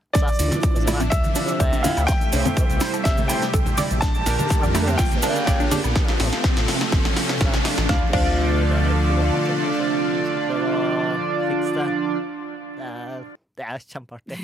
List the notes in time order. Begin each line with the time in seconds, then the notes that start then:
0.13 D3 F3 A3 D4 D5 E5, kick, snare, closed hi-hat, riser, cabasa
0.28 closed hi-hat, cabasa
0.39 D2 E4 F4 D5, open hi-hat, cabasa
0.51 snare, closed hi-hat, high conga, low conga, cabasa
0.63 kick, closed hi-hat, cabasa
0.76 A1 D4, closed hi-hat, cabasa
0.87 A3 E4 F4 D5, snare, open hi-hat, cabasa, high woodblock
1.00 C4, closed hi-hat, cabasa
1.10 D2 F4 E5, kick, snare, closed hi-hat, cabasa
1.24 closed hi-hat, high conga, cabasa
1.35 D4 E4 F4 D5, open hi-hat, cabasa
1.48 closed hi-hat, cabasa
1.60 D2 D5, kick, closed hi-hat, cabasa
1.73 D4, closed hi-hat, cabasa
1.83 D4 E4 F4 E5 F5, snare, open hi-hat, high conga, cabasa
1.97 D2, closed hi-hat, cabasa, high woodblock
2.07 C3 G3 G4 G5, kick, snare, closed hi-hat, cabasa
2.21 closed hi-hat, cabasa
2.33 C2 D4 E4 A4 C5, open hi-hat, cabasa
2.45 C4, closed hi-hat, high conga, low conga, cabasa
2.57 kick, closed hi-hat, cabasa
2.70 C2, closed hi-hat, cabasa
2.80 D4 E4 A4 C5, snare, open hi-hat, cabasa, high woodblock
2.94 A4, closed hi-hat, cabasa
3.04 A1 D4 E5, kick, snare, closed hi-hat, cabasa
3.17 A3, closed hi-hat, high conga, cabasa
3.28 E4 A4 C5 G5, open hi-hat, cabasa, high woodblock
3.42 snare, closed hi-hat, cabasa
3.54 C2 A4, kick, closed hi-hat, cabasa
3.66 closed hi-hat, low conga, cabasa
3.78 E4 A4 D5, snare, open hi-hat, high conga, cabasa
3.91 A#1, closed hi-hat, cabasa
4.01 D3 G3 A#3 D4 F4 A5, kick, snare, closed hi-hat, cabasa
4.15 closed hi-hat, cabasa
4.26 A#1 D4 G4 A#4, snare, open hi-hat, cabasa
4.39 closed hi-hat, high conga, low conga, cabasa
4.50 kick, snare, closed hi-hat, cabasa
4.63 F2 D4, closed hi-hat, cabasa
4.75 A3 D4 G4 A#4, snare, open hi-hat, cabasa, high woodblock
4.87 C4, closed hi-hat, cabasa
4.98 A#1 F4 G5, kick, snare, closed hi-hat, cabasa
5.11 closed hi-hat, high conga, cabasa
5.22 D4 G4 A#4, snare, open hi-hat, cabasa
5.36 closed hi-hat, cabasa
5.46 A#1 D5 G5, kick, snare, closed hi-hat, cabasa
5.60 D4, closed hi-hat, cabasa
5.71 D4 G4 C5, snare, open hi-hat, high conga, cabasa
5.84 A#1, closed hi-hat, cabasa, high woodblock
5.96 C3 F3 A3 A4, kick, snare, closed hi-hat
6.08 snare, closed hi-hat
6.20 A1, snare, open hi-hat
6.33 snare, closed hi-hat
6.44 kick, snare, closed hi-hat
6.57 A1, snare, closed hi-hat
6.68 snare, open hi-hat
6.81 snare, closed hi-hat
6.92 G1, kick, snare, closed hi-hat
7.05 snare, closed hi-hat
7.17 snare, open hi-hat
7.29 snare, closed hi-hat
7.41 A1, kick, snare, closed hi-hat
7.54 snare, closed hi-hat
7.65 snare, open hi-hat
7.78 A1, snare, closed hi-hat
7.89 D2 D3 F3 A3 D4 E4 F4 A4 D5 F5, kick, snare
8.13 D2 D4 F4 D5 F5, kick, crash